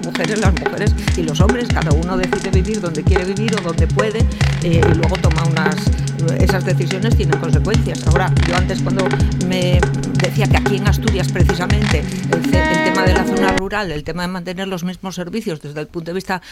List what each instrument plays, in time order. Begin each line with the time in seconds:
0.03 synth pluck B3, closed hi-hat
0.15 synth pluck B3, finger snap
0.24 synth pluck D#3, finger snap, closed hi-hat
0.28 closed hi-hat
0.31 closed hi-hat
0.36 synth pluck A#3, closed hi-hat
0.38 closed hi-hat
0.42 synth pluck G#3, kick, closed hi-hat
0.45 closed hi-hat
0.57 synth pluck B3, finger snap, closed hi-hat
0.66 synth pluck B3, cross-stick
0.78 synth pluck D#3, closed hi-hat
0.87 synth pluck A#3, kick, closed hi-hat
0.98 synth pluck G#3, closed hi-hat
1.08 synth pluck B3, finger snap, kick, closed hi-hat
1.11 closed hi-hat
1.15 closed hi-hat
1.19 synth pluck B3
1.28 synth pluck D#3, closed hi-hat
1.40 synth pluck A#3, kick, closed hi-hat
1.49 synth pluck G#3, cross-stick, closed hi-hat
1.61 synth pluck B3, closed hi-hat
1.70 synth pluck B3, finger snap, kick, closed hi-hat
1.82 synth pluck D#3, finger snap, closed hi-hat
1.91 synth pluck A#3, kick, closed hi-hat
2.03 synth pluck G#3, closed hi-hat
2.12 synth pluck B3
2.23 synth pluck B3, finger snap, closed hi-hat
2.32 synth pluck D#3, cross-stick, closed hi-hat
2.35 closed hi-hat
2.38 closed hi-hat
2.41 finger snap, closed hi-hat
2.44 synth pluck A#3, closed hi-hat
2.53 synth pluck E3, kick, closed hi-hat
2.65 synth pluck G#3, closed hi-hat
2.67 closed hi-hat
2.71 synth pluck G#3, closed hi-hat
2.74 closed hi-hat
2.78 closed hi-hat
2.81 closed hi-hat
2.86 synth pluck C#3, closed hi-hat
2.95 synth pluck F#3, closed hi-hat
3.07 synth pluck E3, kick, closed hi-hat
3.09 closed hi-hat
3.11 closed hi-hat
3.14 cross-stick, closed hi-hat
3.16 closed hi-hat
3.19 closed hi-hat
3.22 closed hi-hat
3.25 closed hi-hat
3.27 synth pluck G#3, closed hi-hat
3.37 synth pluck C#3, closed hi-hat
3.48 synth pluck F#3, finger snap, closed hi-hat
3.53 closed hi-hat
3.57 synth pluck E3, finger snap
3.63 closed hi-hat
3.69 synth pluck G#3, closed hi-hat
3.78 synth pluck G#3, kick, closed hi-hat
3.90 synth pluck C#3, closed hi-hat
3.99 synth pluck F#3, cross-stick, closed hi-hat
4.11 synth pluck E3, closed hi-hat
4.20 synth pluck G#3, kick, closed hi-hat
4.32 synth pluck G#3, closed hi-hat
4.41 synth pluck C#3, finger snap, kick, closed hi-hat
4.44 finger snap
4.47 finger snap
4.50 finger snap
4.53 synth pluck F#3, finger snap, closed hi-hat
4.55 finger snap
4.57 finger snap
4.59 synth pluck E3, finger snap, closed hi-hat
4.73 synth pluck G#3, kick, closed hi-hat
4.76 kick
4.78 kick
4.80 synth pluck G#3, kick
4.83 kick, cross-stick, closed hi-hat
4.85 kick, cross-stick
4.88 kick, cross-stick
4.91 synth pluck C#3, kick, cross-stick, closed hi-hat
5.03 synth pluck F#3, finger snap, kick
5.09 closed hi-hat
5.15 synth pluck E3, finger snap
5.24 synth pluck C#3, finger snap, kick, closed hi-hat
5.31 finger snap
5.36 synth pluck C#3, finger snap, closed hi-hat
5.40 closed hi-hat
5.45 synth pluck C#3, closed hi-hat
5.51 closed hi-hat
5.57 synth pluck F#3, finger snap, closed hi-hat
5.66 synth pluck F#3, cross-stick
5.72 closed hi-hat
5.78 synth pluck G#3, finger snap, closed hi-hat
5.82 closed hi-hat
5.87 synth pluck B3, kick, closed hi-hat
5.93 closed hi-hat
5.98 synth pluck C#3, closed hi-hat
6.08 synth pluck A#3, closed hi-hat
6.19 synth pluck C#3, closed hi-hat
6.28 synth pluck B3, closed hi-hat
6.40 synth pluck B3, kick, closed hi-hat
6.49 synth pluck C#3, cross-stick, closed hi-hat
6.61 synth pluck A#3, closed hi-hat
6.70 synth pluck C#3, closed hi-hat
6.82 synth pluck B3, closed hi-hat
6.91 synth pluck B3, finger snap, closed hi-hat
7.02 synth pluck C#3, closed hi-hat
7.12 synth pluck A#3, kick, closed hi-hat
7.23 synth pluck C#3, closed hi-hat
7.33 synth pluck B3, cross-stick, closed hi-hat
7.44 synth pluck B3, closed hi-hat
7.53 synth pluck C#3, kick, closed hi-hat
7.65 synth pluck A#3, closed hi-hat
7.74 synth pluck C#3, finger snap, kick, closed hi-hat
7.86 synth pluck B3, closed hi-hat
7.95 synth pluck B3, closed hi-hat
7.98 closed hi-hat
8.01 closed hi-hat
8.04 closed hi-hat
8.07 synth pluck C#3, kick, closed hi-hat
8.09 closed hi-hat
8.11 closed hi-hat
8.14 synth pluck A#3, cross-stick, closed hi-hat
8.27 synth pluck C#3, closed hi-hat
8.37 synth pluck B3, finger snap, kick, closed hi-hat
8.40 finger snap
8.43 finger snap
8.46 synth pluck B3, finger snap
8.48 finger snap, closed hi-hat
8.51 finger snap
8.53 finger snap
8.55 finger snap, kick
8.58 synth pluck C#3, finger snap, closed hi-hat
8.69 synth pluck A#3, closed hi-hat
8.78 synth pluck C#3, closed hi-hat
8.90 synth pluck B3, closed hi-hat
8.99 synth pluck B3, finger snap, cross-stick, closed hi-hat
9.06 cross-stick
9.11 synth pluck C#3, finger snap, cross-stick, closed hi-hat
9.20 synth pluck G#3, kick, closed hi-hat
9.32 synth pluck C#3, closed hi-hat
9.41 synth pluck B3, closed hi-hat
9.53 synth pluck B3, closed hi-hat
9.62 synth pluck C#3, closed hi-hat
9.73 synth pluck G#3, kick, closed hi-hat
9.80 synth pluck C#3, cross-stick, closed hi-hat
9.83 closed hi-hat
9.87 closed hi-hat
9.94 synth pluck B3, closed hi-hat
10.03 synth pluck B3, closed hi-hat
10.15 synth pluck C#3, closed hi-hat
10.20 finger snap
10.24 synth pluck G#3, finger snap, closed hi-hat
10.36 synth pluck C#3, closed hi-hat
10.45 synth pluck B3, closed hi-hat
10.51 kick
10.57 synth pluck B3, finger snap, closed hi-hat
10.66 synth pluck C#3, cross-stick, closed hi-hat
10.78 synth pluck G#3, closed hi-hat
10.87 synth pluck C#3, kick, closed hi-hat
10.98 synth pluck B3
11.07 synth pluck B3, finger snap, kick, closed hi-hat
11.19 synth pluck C#3, closed hi-hat
11.28 synth pluck G#3, closed hi-hat
11.40 synth pluck C#3, kick, closed hi-hat
11.49 synth pluck B3, cross-stick, closed hi-hat
11.61 synth pluck B3, closed hi-hat
11.70 synth pluck C#3, finger snap, kick, closed hi-hat
11.82 synth pluck G#3, finger snap
11.84 finger snap
11.86 finger snap
11.89 finger snap, kick
11.91 synth pluck B3, finger snap, closed hi-hat
12.03 synth pluck F#3, closed hi-hat
12.05 closed hi-hat
12.09 synth pluck F#3, closed hi-hat
12.12 closed hi-hat
12.16 closed hi-hat
12.19 closed hi-hat
12.23 synth pluck C#3, closed hi-hat
12.33 synth pluck B3, cross-stick, closed hi-hat
12.44 synth pluck C#4, finger snap, closed hi-hat
12.53 synth pluck D#3, analog synth pad G#3 B3 F#4 A#4, cello D#4, synth texture F#4 F#5, kick, closed hi-hat
12.65 synth pluck A#3, closed hi-hat
12.74 synth pluck A#3, closed hi-hat
12.86 synth pluck B3, closed hi-hat
12.95 synth pluck B3, closed hi-hat
13.07 synth pluck D#3, kick, closed hi-hat
13.16 synth pluck A#3, cross-stick, closed hi-hat
13.28 synth pluck A#3, closed hi-hat
13.37 synth pluck B3, cello C#4, closed hi-hat
13.48 synth pluck B3, finger snap, closed hi-hat